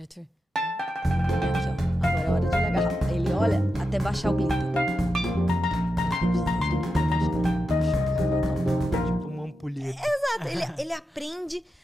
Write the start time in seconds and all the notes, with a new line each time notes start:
0.56 A5
0.80 G5
0.88 G5
0.96 G5
1.02 F1 G5, cajon bass, low conga
1.11 G5
1.19 G5
1.24 C4 G5
1.29 F4 A4, cajon slap, high conga
1.33 G5
1.42 C2 C4 F4 A4 G5, cajon slap
1.54 G5, cajon bass, high conga
1.78 F1, cajon slap, low conga
1.92 cajon slap
2.03 F5, cajon bass
2.17 cajon slap
2.27 F1 C4 F4 A4, cajon slap, high conga
2.41 C4 F4 C5, cajon slap
2.52 F1 F5, cajon bass
2.66 A#1
2.76 C4 F4 A4 D#5, cajon slap, low conga
2.90 cajon slap, high conga
3.01 C2, cajon bass, low conga
3.26 C4 D#4 G4, cajon slap, high conga
3.37 G2 C4 D#4 A#4, cajon slap
3.51 cajon bass, high conga
3.74 C2, cajon slap, low conga
3.89 cajon slap
4.00 cajon bass
4.14 cajon slap
4.24 C2 C4 D#4 G4, cajon slap, high conga
4.38 C4 D#4 G4, cajon slap
4.49 C2 G5, cajon bass
4.61 C3
4.74 C4 D#4 G4 F5, cajon slap, low conga
4.87 cajon slap, high conga
4.99 A#1, cajon bass, low conga
5.15 D6
5.22 A#3 D4 F4, cajon slap, high conga
5.34 F2 A#3 D4 G4, cajon slap
5.48 A#5, cajon bass, high conga
5.64 A#5
5.71 A#1, cajon slap, low conga
5.86 cajon slap
5.97 A#5, cajon bass
6.11 C6, cajon slap
6.21 A#1 A#3 D4 F4, cajon slap, high conga
6.34 A#3 D4 F4, cajon slap
6.46 A#1 A#5, cajon bass
6.58 D2 C6
6.71 A#3 D4 F4, cajon slap, low conga
6.83 cajon slap, high conga
6.95 D#2 A#5, cajon bass, cajon slap, low conga
7.08 A#5, cajon slap
7.20 A#3 D#4 G4, cajon slap, high conga, low conga
7.32 A#1 A#3 D#4 G4, cajon slap
7.44 G5, cajon bass, cajon slap, high conga
7.69 D#2 D#5, cajon slap, low conga
7.80 D#5, cajon slap
7.87 D#5
7.93 C2 D#5, cajon bass
8.01 D#5
8.06 D#5, cajon slap
8.16 C4 D#4 G4 D#5, cajon bass, high conga
8.20 C2
8.24 D#5
8.30 C4 D#4 G4 D#5, cajon slap
8.43 C2, cajon bass, high conga
8.56 C3, cajon bass, high conga
8.66 C4 D#4 G4, cajon bass, low conga
8.80 cajon bass, low conga
8.92 A#1 A#3 D4 F4 A#4, cajon bass, high conga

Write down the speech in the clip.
Arthur, ó, vamos olhar aqui, ó. Agora é hora de olhar a garrafa. Aí ele olha até baixar o glitter. Aí ele fica prestando atenção no glitter e baixar. Baixou, acalmou. Tipo uma ampulheta. É, exato. Ele, ele aprende